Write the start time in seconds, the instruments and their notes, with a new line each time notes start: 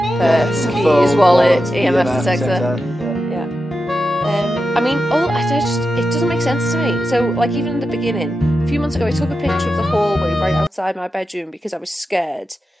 Already playing: steel-string acoustic guitar A#3 F4
0.01 steel-string acoustic guitar A#2, harmonica A#4
0.21 steel-string acoustic guitar G#3
0.38 steel-string acoustic guitar F3
0.56 steel-string acoustic guitar C#4
0.72 steel-string acoustic guitar A#2, harmonica A#4
0.91 steel-string acoustic guitar F4
1.07 steel-string acoustic guitar F3
1.42 steel-string acoustic guitar A#2
1.62 steel-string acoustic guitar G#3
1.76 steel-string acoustic guitar F3
1.96 steel-string acoustic guitar C#4
2.11 steel-string acoustic guitar A#2
2.30 steel-string acoustic guitar F4
2.46 steel-string acoustic guitar F3
2.81 steel-string acoustic guitar D#3
3.00 steel-string acoustic guitar A#3
3.15 steel-string acoustic guitar F#3
3.36 steel-string acoustic guitar D#4
3.51 steel-string acoustic guitar D#3
3.71 steel-string acoustic guitar F4
3.87 steel-string acoustic guitar F#3, harmonica C#5
4.21 steel-string acoustic guitar D#3, harmonica D#5
4.41 steel-string acoustic guitar A#3
4.56 steel-string acoustic guitar F#3, harmonica A#4
4.76 steel-string acoustic guitar D#4
4.91 steel-string acoustic guitar D#3
5.10 steel-string acoustic guitar F4
5.26 steel-string acoustic guitar A#2, harmonica G#4
5.61 steel-string acoustic guitar A#2, harmonica A#4
5.80 steel-string acoustic guitar A#3
5.96 steel-string acoustic guitar F3
6.14 steel-string acoustic guitar D4
6.29 steel-string acoustic guitar A#2
6.34 harmonica A#4
6.49 steel-string acoustic guitar F4
6.66 steel-string acoustic guitar F3
6.99 steel-string acoustic guitar A#2
7.19 steel-string acoustic guitar A#3
7.35 steel-string acoustic guitar F3
7.54 steel-string acoustic guitar D4
7.69 steel-string acoustic guitar A#2
7.89 steel-string acoustic guitar F4
8.06 steel-string acoustic guitar F3
8.41 fingered electric bass D#2, steel-string acoustic guitar D#3
8.60 steel-string acoustic guitar A#3
8.95 fingered electric bass F2, steel-string acoustic guitar D#4
9.11 steel-string acoustic guitar D#3
9.31 steel-string acoustic guitar F4
9.46 fingered electric bass F2, harmonica F#4 A#4 C#5
9.81 steel-string acoustic guitar D#3, harmonica D#5
10.01 steel-string acoustic guitar A#3
10.15 fingered electric bass D#2, steel-string acoustic guitar F#3
10.35 steel-string acoustic guitar D#4
10.50 steel-string acoustic guitar D#3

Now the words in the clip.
Yeah. keys, Phone, wallet, wallet, EMF, detector. yeah Yeah. Um, I mean, all I just it doesn't make sense to me. So, like, even in the beginning, a few months ago, I took a picture of the hallway right outside my bedroom because I was scared,